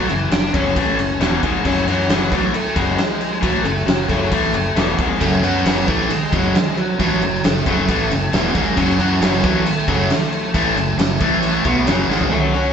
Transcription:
0.09 F#1 F#2 C#3 E3 E4, crash
0.31 F#1 F#2 C#3 D4 D5, snare, crash
0.53 F#1 F#2 C#3 F#3 C#4 C#5, kick, crash
0.76 A1 A2 E3 A3, kick, crash
0.98 F#1 F#2 C#3, crash
1.20 E1 E2 B2 E3, snare, crash
1.43 G#1 G#2 D#3 G#3, kick, crash
1.65 F#1 F#2 C#3 F#3 C#4 C#5, kick, crash
1.87 F#2 E3 F#3 C#4 E4 F#4, crash
2.00 snare
2.08 F#1 F#2 C#3 F#3, snare, crash
2.31 A1 A2 E3 F#3 A3 F#4, kick, crash
2.53 A3 A4, muted fingered electric bass stroke, muted overdriven electric guitar stroke, crash
2.75 F#1 F#2 C#3 F#3 G#3 G#4, kick, crash
2.98 snare, crash
3.21 crash
3.41 A1 A2 E3 F#3 A3 F#4, kick, crash
3.64 F#1 F#2 C#3 A3 A4, crash
3.77 snare
3.86 F#1 F#2 C#3 F#3 F#4, snare, crash
4.08 F#1 F#2 C#3 F#3 A3 A4, kick, crash
4.32 A1 A2 E3 A3, kick, crash
4.53 F#1 F#2 C#3, crash
4.75 E1 E2 B2 E3, snare, crash
4.98 G#1 G#2 D#3 G#3, kick, crash
5.20 F#1 F#2 C#3 F#3 A3 A4, kick, crash
5.42 F#2 F#3 B3 C#4 F#4 B4, crash
5.56 snare
5.65 F#1 F#2 C#3 F#3, snare, crash
5.87 A1 A2 E3 A3 A4, kick, crash
6.10 G#3 G#4, muted fingered electric bass stroke, muted distorted electric guitar stroke, muted overdriven electric guitar stroke, crash
6.32 F#1 F#2 C#3 F#3, kick, crash
6.55 snare, crash
6.77 F#3 F#4, crash
6.99 A1 A2 E3 F#3 A3 F#4, kick, crash
7.21 F#1 F#2 C#3, crash
7.34 snare
7.43 F#1 F#2 C#3 A3 A4, snare, crash
7.66 F#1 F#2 C#3 F#3, kick, crash
7.88 A1 A2 E3 A3, kick, crash
8.10 F#1 F#2 C#3, crash
8.32 E1 E2 B2 E3, snare, crash
8.54 G#1 G#2 D#3 G#3, kick, crash
8.76 F#1 F#2 C#3 F#3 C#4 C#5, kick, crash
8.99 F#2 E3 F#3 C#4 E4 F#4, crash
9.21 F#1 F#2 C#3 F#3, snare, crash
9.43 A1 A2 E3 F#3 A3 F#4, kick, crash
9.65 A3 A4, muted overdriven electric guitar stroke, muted fingered electric bass stroke, muted distorted electric guitar stroke, crash
9.88 F#1 F#2 C#3 F#3 A3 A4, kick, crash
10.10 snare, crash
10.32 crash
10.54 A1 A2 E3 A3, kick, crash
10.76 F#1 F#2 C#3, crash
10.98 F#1 F#2 C#3, snare, crash
11.20 A1 A2 E3 A3, kick, crash
11.43 crash
11.65 B1 B2 F#3 B3, kick, crash
11.86 F#1 F#2 C#3 F#3, snare, crash
12.09 G#1 G#2 D#3 G#3, snare
12.21 floor tom
12.31 F#2 C#3 F#3 A3 A4
12.53 F#3 C#4 F#4 C#5

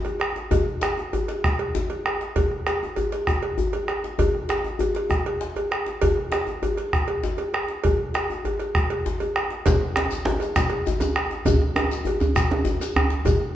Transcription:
0.05 bombo rim, cowbell, djembe tone
0.20 bombo rim, cowbell
0.36 djembe slap
0.51 bombo low, cowbell, djembe tone, djembe bass
0.67 djembe slap
0.81 bombo rim, cowbell, djembe slap
0.98 djembe tone
1.13 bombo rim, cowbell, djembe bass
1.28 cowbell, djembe slap
1.44 bombo rim, bombo low, djembe slap, djembe tone
1.59 cowbell
1.75 djembe slap, djembe bass
1.90 cowbell, djembe tone
2.05 bombo rim, cowbell, djembe slap
2.21 bombo rim, djembe slap
2.36 bombo rim, bombo low, cowbell, djembe tone, djembe bass
2.52 bombo rim
2.67 bombo rim, cowbell, djembe slap
2.83 djembe tone
2.96 cowbell, djembe bass
3.12 cowbell, djembe slap
3.27 bombo rim, bombo low, djembe slap, djembe tone
3.42 cowbell
3.58 djembe bass
3.73 bombo rim, cowbell, djembe tone
3.88 bombo rim, cowbell
4.04 djembe slap
4.19 bombo rim, bombo low, cowbell, djembe tone, djembe bass
4.35 bombo rim
4.49 bombo rim, cowbell, djembe slap
4.64 djembe tone
4.79 cowbell, djembe bass
4.95 cowbell, djembe slap
5.10 bombo rim, bombo low, djembe slap, djembe tone
5.26 cowbell
5.41 djembe slap
5.56 bombo rim, cowbell, djembe tone
5.71 bombo rim, cowbell
5.86 djembe slap
6.01 bombo rim, bombo low, cowbell, djembe tone, djembe bass
6.17 bombo rim
6.32 bombo rim, cowbell, djembe slap
6.47 djembe tone
6.63 cowbell, djembe bass
6.77 cowbell, djembe slap
6.93 bombo rim, bombo low, djembe slap, djembe tone
7.08 cowbell
7.24 djembe slap, djembe bass
7.38 bombo rim, cowbell, djembe tone
7.54 bombo rim, cowbell
7.68 djembe slap
7.84 bombo low, cowbell, djembe tone, djembe bass
8.14 bombo rim, cowbell, djembe slap
8.30 djembe tone
8.45 cowbell, djembe slap, djembe bass
8.59 cowbell, djembe slap
8.75 bombo rim, bombo low, djembe tone
8.90 cowbell, djembe slap
9.06 djembe slap, djembe bass
9.20 cowbell, djembe tone
9.36 bombo rim, cowbell, djembe slap
9.51 djembe slap
9.66 bombo rim, bombo low, cowbell, djembe slap, djembe tone, djembe bass, shekere
9.81 bombo rim
9.96 bombo rim, cowbell, djembe slap
10.11 djembe tone, shekere
10.25 cowbell, djembe slap, djembe bass
10.40 cowbell, djembe slap, shekere
10.56 bombo rim, bombo low, djembe slap, djembe tone, shekere
10.70 cowbell
10.86 djembe slap, djembe bass, shekere
11.00 bombo rim, cowbell, djembe tone, shekere
11.02 djembe tone
11.16 bombo rim, cowbell
11.31 djembe slap
11.45 bombo rim, bombo low, cowbell, djembe tone, djembe bass, shekere
11.62 bombo rim
11.76 bombo rim, cowbell, djembe slap, djembe tone
11.91 djembe tone, shekere
12.05 cowbell, djembe bass
12.20 cowbell, djembe slap, djembe bass, shekere
12.36 bombo rim, bombo low, djembe slap, djembe tone, shekere
12.51 cowbell, djembe tone
12.65 djembe slap, djembe bass, shekere
12.81 bombo rim, cowbell, djembe tone, shekere
12.96 bombo rim, cowbell, djembe bass
13.10 djembe slap
13.25 bombo rim, bombo low, cowbell, djembe tone, djembe bass, shekere
13.41 bombo rim

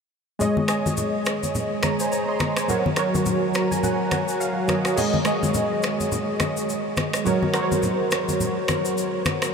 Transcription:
0.39 G#3 G#4 C#5 D#5, low conga, shaker
0.57 high conga
0.67 G#3 G#4 C#5 D#5, finger snap, cross-stick, shaker
0.86 high conga, shaker
0.97 low conga, shaker
1.25 finger snap, cross-stick, shaker
1.43 high conga, shaker
1.55 low conga, shaker
1.83 C#5 A#5, finger snap, cross-stick, high conga, shaker
2.00 C5 G#5, shaker
2.12 C#5 A#5, shaker
2.28 D#5 C6
2.40 C#5 A#5, finger snap, cross-stick, high conga, shaker
2.57 C5 G#5, finger snap, cross-stick, shaker
2.68 F#3 F#4 A#4 C#5, low conga, shaker
2.86 high conga
2.96 F#3 F#4 A#4 C#5, finger snap, cross-stick, shaker
3.15 high conga, shaker
3.26 low conga, shaker
3.54 A#5, finger snap, cross-stick, shaker
3.71 G#5, high conga, shaker
3.83 F#5, low conga, shaker
4.11 F#5, finger snap, cross-stick, high conga, shaker
4.28 shaker
4.40 F5, shaker
4.68 F#3 F#4 A#4 C#5 D#5, finger snap, cross-stick, high conga, shaker
4.85 finger snap, cross-stick, shaker
4.96 G#3 G#4 C#5 D#5, crash, low conga, shaker
5.14 high conga
5.25 G#3 G#4 C#5 D#5, finger snap, cross-stick, shaker
5.43 high conga, shaker
5.54 low conga, shaker
5.83 finger snap, cross-stick, shaker
6.00 high conga, shaker
6.12 low conga, shaker
6.40 finger snap, cross-stick, high conga, shaker
6.57 shaker
6.69 shaker
6.97 finger snap, cross-stick, high conga, shaker
7.13 finger snap, cross-stick, shaker
7.25 F#3 F#4 A#4 C#5, low conga, shaker
7.42 high conga
7.53 F#3 F#4 A#4 C5, finger snap, cross-stick, shaker
7.62 C#5
7.72 high conga, shaker
7.83 low conga, shaker
8.11 finger snap, cross-stick, shaker
8.29 high conga, shaker
8.40 low conga, shaker
8.68 finger snap, cross-stick, high conga, shaker
8.85 shaker
8.98 shaker
9.25 finger snap, cross-stick, high conga, shaker
9.42 finger snap, cross-stick, shaker

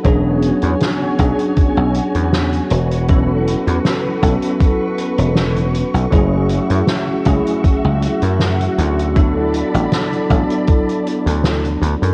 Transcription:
0.03 E1 F#3 B3 C#4 D4 F#4 G#4 C#5 G#5, kick, closed hi-hat
0.42 closed hi-hat
0.62 E2, closed hi-hat
0.80 snare, closed hi-hat
1.17 B1 F#3 B3 C#4 D4 G#4, kick, closed hi-hat
1.39 closed hi-hat
1.56 muted slap bass stroke, kick, closed hi-hat
1.77 B1
1.94 closed hi-hat
2.15 E2, closed hi-hat
2.33 snare, closed hi-hat
2.53 closed hi-hat
2.70 E1 B4 C#6, closed hi-hat
2.91 closed hi-hat
3.08 F#3 B3 C#4 E4 A4, kick, closed hi-hat
3.47 closed hi-hat
3.67 E2, closed hi-hat
3.85 snare, closed hi-hat
4.21 B1 F#3 B3 C#4 E4 A4, kick, closed hi-hat
4.42 closed hi-hat
4.61 kick, closed hi-hat
4.98 closed hi-hat
5.18 E1, closed hi-hat
5.35 snare, closed hi-hat
5.56 closed hi-hat
5.75 closed hi-hat
5.94 B1, closed hi-hat
6.11 F#1 F#3 A3 C#4 E4 F#4 G#4 E5, kick, closed hi-hat
6.49 closed hi-hat
6.70 F#2, closed hi-hat
6.87 snare, closed hi-hat
7.25 C#2 F#3 A3 C#4 E4 G#4, kick, closed hi-hat
7.47 closed hi-hat
7.64 muted slap bass stroke, kick, closed hi-hat
7.85 C#2
8.02 closed hi-hat
8.22 F#2, closed hi-hat
8.40 snare, closed hi-hat
8.61 closed hi-hat
8.78 D2, closed hi-hat
8.99 closed hi-hat
9.15 F#3 B3 D4 E4 A4 D5 A5 B5, kick, closed hi-hat
9.54 closed hi-hat
9.74 A1, closed hi-hat
9.92 snare, closed hi-hat
10.13 closed hi-hat
10.28 A1 F#3 B3 D4 E4 A4, kick, closed hi-hat
10.50 closed hi-hat
10.67 kick, closed hi-hat
10.89 closed hi-hat
11.07 closed hi-hat
11.26 D2, closed hi-hat
11.44 snare, closed hi-hat
11.65 closed hi-hat
11.82 D2, closed hi-hat
12.02 F#2, closed hi-hat

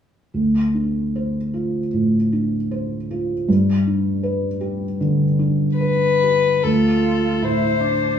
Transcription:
0.34 D2
0.74 D4
1.16 C5
1.54 F4
1.93 A2
2.32 D4
2.71 C5
3.11 F4
3.48 G2
3.87 D4
4.23 B4
4.61 G4
5.00 D3
5.39 D4
5.78 B4
6.23 G4
6.62 D2 F4 A4
7.42 A2 E4 C5
7.81 D4

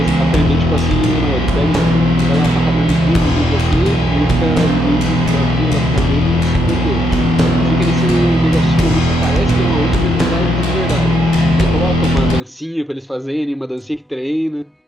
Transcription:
Already playing: E2 B2 E3
0.06 C#2, ride
0.33 E1 E2 B2 E3, kick, ride
0.78 ride
0.91 kick
1.03 B1, ride
1.48 E2 B2 E3, kick, ride
1.74 B1, snare, ride
2.19 ride
2.33 snare
2.44 B1 E2 B2 E3, ride
2.88 C#2, ride
3.14 E1 E2 B2 E3, kick, crash
3.59 ride
3.73 kick
3.86 B1, ride
4.29 E2 B2 E3, kick, ride
4.56 B1, snare, ride
5.01 ride
5.26 B1 E2 B2 E3, ride
5.71 C#2, ride
5.96 E1 E2 B2 E3, kick, ride
6.42 ride
6.55 kick
6.66 B1, ride
7.11 E2 B2 E3, kick, ride
7.38 B1, snare, ride
7.82 ride
7.97 snare
8.08 B1 E2 B2 E3, ride
8.52 C#2, ride
8.79 E1 E2 B2 E3, kick, crash
9.23 ride
9.36 kick
9.49 B1, ride
9.92 E2 B2 E3, kick, ride
10.19 B1, snare, ride
10.63 ride
10.89 B1 E2 B2 E3, ride
11.33 C#2, ride
11.59 E1 E2 B2 E3, kick, ride
12.04 ride
12.17 kick
12.29 B1, ride

